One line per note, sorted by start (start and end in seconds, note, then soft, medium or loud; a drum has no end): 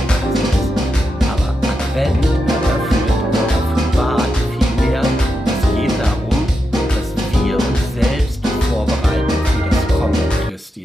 0.00 0.49 F3 medium
0.00 0.52 C4 medium
0.00 0.49 D4 medium
0.00 0.50 G4 medium
0.09 0.46 G#1 loud
0.09 kick medium
0.09 snare medium
0.09 clap medium
0.09 tambourine medium
0.22 0.42 C4 medium
0.22 0.42 D4 medium
0.22 0.43 F4 medium
0.22 0.43 G4 medium
0.34 snare medium
0.34 tambourine medium
0.43 snare medium
0.52 0.74 G1 loud
0.52 1.16 G2 medium
0.52 2.19 F3 medium
0.52 2.21 F3 medium
0.52 2.21 G3 medium
0.52 0.58 A#3 medium
0.52 0.59 A#3 medium
0.52 2.22 C4 medium
0.52 2.19 D4 medium
0.52 1.07 D4 medium
0.52 2.21 D4 medium
0.52 1.07 F4 medium
0.52 2.19 G4 medium
0.52 1.07 G4 medium
0.52 kick loud
0.52 closed hi-hat loud
0.52 tambourine medium
0.58 1.09 C4 medium
0.58 2.22 C4 medium
0.76 0.92 C2 medium
0.76 snare medium
0.76 closed hi-hat medium
0.76 tambourine medium
0.95 1.31 D2 medium
0.95 kick medium
0.95 clap medium
0.95 closed hi-hat loud
0.95 tambourine medium
1.20 kick medium
1.20 snare loud
1.20 closed hi-hat medium
1.20 tambourine medium
1.37 1.74 C2 medium
1.37 kick medium
1.37 closed hi-hat medium
1.37 tambourine medium
1.62 snare loud
1.62 closed hi-hat medium
1.62 tambourine medium
1.79 2.15 C#2 medium
1.79 2.04 C5 soft
1.79 2.04 F5 medium
1.79 snare medium
1.79 clap medium
1.79 tambourine medium
2.04 2.47 G4 soft
2.04 2.46 C5 medium
2.04 mid tom medium
2.04 tambourine soft
2.15 floor tom medium
2.22 2.44 C2 medium
2.22 2.87 C3 medium
2.22 3.03 D#3 medium
2.22 3.03 F3 soft
2.22 3.04 A#3 soft
2.22 3.04 C4 medium
2.22 2.77 D4 medium
2.22 2.77 D#4 medium
2.22 2.78 F4 medium
2.22 2.34 A#4 medium
2.22 2.77 A#4 medium
2.22 3.04 D5 medium
2.22 kick loud
2.22 closed hi-hat medium
2.22 tambourine medium
2.47 2.63 D2 medium
2.47 3.04 F4 medium
2.47 3.04 G4 medium
2.47 3.10 C5 loud
2.47 snare loud
2.47 closed hi-hat medium
2.47 tambourine soft
2.64 3.02 A#1 medium
2.64 kick medium
2.64 clap medium
2.64 closed hi-hat loud
2.64 tambourine medium
2.90 3.07 F4 medium
2.90 kick medium
2.90 snare loud
2.90 closed hi-hat medium
2.90 tambourine medium
3.07 3.44 A1 medium
3.07 3.72 A2 medium
3.07 3.39 G3 medium
3.07 3.39 B3 soft
3.07 3.28 C#4 medium
3.07 3.39 C#4 medium
3.07 3.33 C#4 medium
3.07 3.28 E4 medium
3.07 3.49 E4 medium
3.07 3.28 G4 medium
3.07 3.90 G4 medium
3.07 3.32 A4 medium
3.07 3.29 A4 medium
3.07 3.53 C#5 loud
3.07 kick medium
3.07 closed hi-hat medium
3.07 tambourine medium
3.32 3.91 B3 medium
3.32 3.72 C#4 medium
3.32 3.72 E4 medium
3.32 3.91 G4 medium
3.32 3.73 G4 medium
3.32 3.73 A4 medium
3.32 snare loud
3.32 closed hi-hat medium
3.32 tambourine medium
3.50 3.86 D#2 medium
3.50 3.90 C#4 medium
3.50 3.90 E4 medium
3.50 3.94 A4 medium
3.50 kick medium
3.50 clap medium
3.50 closed hi-hat medium
3.50 tambourine medium
3.75 snare loud
3.75 closed hi-hat medium
3.75 tambourine soft
3.92 4.15 D2 medium
3.92 4.57 D3 medium
3.92 4.23 F3 medium
3.92 4.24 G#3 soft
3.92 4.24 C4 medium
3.92 4.48 C4 medium
3.92 4.48 D4 medium
3.92 4.74 F4 medium
3.92 4.48 F4 medium
3.92 4.00 G4 medium
3.92 4.57 G#4 medium
3.92 kick loud
3.92 closed hi-hat medium
3.92 tambourine medium
4.00 4.51 G#4 medium
4.18 4.33 C2 medium
4.18 snare loud
4.18 closed hi-hat medium
4.18 tambourine medium
4.35 4.78 A#1 medium
4.35 kick medium
4.35 clap medium
4.35 closed hi-hat medium
4.35 tambourine medium
4.61 kick medium
4.61 snare loud
4.61 closed hi-hat medium
4.61 tambourine medium
4.77 5.14 C2 medium
4.77 5.42 C3 medium
4.77 5.59 E3 medium
4.77 5.59 A#3 medium
4.77 4.98 C4 medium
4.77 5.60 D4 medium
4.77 4.98 E4 medium
4.77 4.98 G4 medium
4.77 4.99 A#4 medium
4.77 kick loud
4.77 closed hi-hat medium
4.77 tambourine medium
5.02 5.42 C4 medium
5.02 5.20 D4 medium
5.02 5.43 E4 medium
5.02 5.43 G4 medium
5.02 5.20 A#4 medium
5.02 5.43 C5 medium
5.02 snare loud
5.02 closed hi-hat medium
5.02 tambourine soft
5.19 5.57 F#1 medium
5.19 5.45 A#3 medium
5.19 5.45 G4 medium
5.19 kick medium
5.19 clap medium
5.19 closed hi-hat medium
5.19 tambourine medium
5.46 5.87 G3 medium
5.46 5.87 E4 medium
5.46 snare loud
5.46 closed hi-hat medium
5.46 tambourine medium
5.62 5.85 F1 medium
5.62 7.29 F3 medium
5.62 6.31 G#3 soft
5.62 6.32 D#4 medium
5.62 6.18 D#4 medium
5.62 6.18 F4 medium
5.62 6.18 G4 medium
5.62 6.18 G#4 medium
5.62 kick loud
5.62 closed hi-hat medium
5.62 tambourine medium
5.87 6.03 G#1 medium
5.87 snare loud
5.87 closed hi-hat medium
5.87 tambourine soft
6.05 6.48 A#1 medium
6.05 kick medium
6.05 clap medium
6.05 closed hi-hat medium
6.05 tambourine medium
6.31 6.47 G3 soft
6.31 6.47 G#3 soft
6.31 6.48 D#4 medium
6.31 kick medium
6.31 snare loud
6.31 closed hi-hat medium
6.31 tambourine medium
6.48 6.85 C2 medium
6.48 kick loud
6.48 closed hi-hat medium
6.48 tambourine medium
6.72 7.12 D#4 medium
6.72 7.12 F4 medium
6.72 7.12 G4 medium
6.72 7.13 A#4 medium
6.72 snare loud
6.72 closed hi-hat medium
6.72 tambourine soft
6.90 7.27 G#1 medium
6.90 kick medium
6.90 clap medium
6.90 closed hi-hat medium
6.90 tambourine medium
7.16 snare medium
7.16 closed hi-hat medium
7.16 tambourine soft
7.33 7.55 G1 medium
7.33 7.98 G2 medium
7.33 7.88 B3 medium
7.33 7.88 F4 medium
7.33 7.88 G4 medium
7.33 7.89 G#4 medium
7.33 kick loud
7.33 closed hi-hat loud
7.33 tambourine medium
7.58 7.73 C2 medium
7.58 7.85 F3 medium
7.58 7.86 G#3 soft
7.58 7.86 B3 medium
7.58 snare loud
7.58 closed hi-hat medium
7.58 tambourine soft
7.76 8.13 B1 medium
7.76 kick medium
7.76 clap medium
7.76 closed hi-hat loud
7.76 tambourine medium
8.02 kick medium
8.02 snare loud
8.02 closed hi-hat medium
8.02 tambourine medium
8.19 8.56 G1 medium
8.19 kick medium
8.19 closed hi-hat medium
8.19 tambourine medium
8.44 8.60 F3 soft
8.44 8.60 G#3 soft
8.44 8.83 B3 medium
8.44 8.60 B3 soft
8.44 8.83 F4 medium
8.44 8.83 G4 medium
8.44 8.83 G#4 medium
8.44 snare medium
8.44 closed hi-hat medium
8.44 tambourine soft
8.61 8.98 C#2 medium
8.61 kick medium
8.61 clap medium
8.61 closed hi-hat medium
8.61 tambourine medium
8.86 snare loud
8.86 closed hi-hat medium
8.86 tambourine soft
9.04 9.26 C2 medium
9.04 9.68 C3 medium
9.04 9.35 D#3 medium
9.04 9.35 A#3 medium
9.04 9.59 C4 medium
9.04 9.35 D4 medium
9.04 9.59 D#4 medium
9.04 9.86 D#4 medium
9.04 9.71 G4 medium
9.04 9.59 G4 medium
9.04 9.59 A#4 medium
9.04 9.28 C5 medium
9.04 kick loud
9.04 closed hi-hat medium
9.04 tambourine medium
9.28 9.44 D#2 medium
9.28 9.47 D#5 medium
9.28 snare medium
9.28 closed hi-hat medium
9.28 tambourine soft
9.46 9.83 F2 medium
9.46 9.73 F5 medium
9.46 kick medium
9.46 clap medium
9.46 closed hi-hat loud
9.46 tambourine medium
9.71 10.49 G4 medium
9.71 10.49 A#4 medium
9.71 10.34 D#5 loud
9.71 kick medium
9.71 snare loud
9.71 closed hi-hat medium
9.71 tambourine medium
9.88 10.26 D#2 medium
9.88 10.49 D#3 medium
9.88 10.49 F3 soft
9.88 10.49 G3 soft
9.88 10.09 C#4 medium
9.88 10.49 C#4 medium
9.88 10.09 D#4 medium
9.88 10.10 G4 medium
9.88 10.10 A#4 medium
9.88 kick loud
9.88 closed hi-hat medium
9.88 tambourine medium
10.13 10.49 C#4 medium
10.13 10.49 D#4 medium
10.13 10.19 F4 medium
10.13 10.49 A#4 medium
10.13 snare loud
10.13 closed hi-hat medium
10.13 tambourine medium
10.20 10.49 G4 medium
10.31 10.49 A1 medium
10.31 10.49 C#5 medium
10.31 kick medium
10.31 clap medium
10.31 closed hi-hat medium
10.31 tambourine medium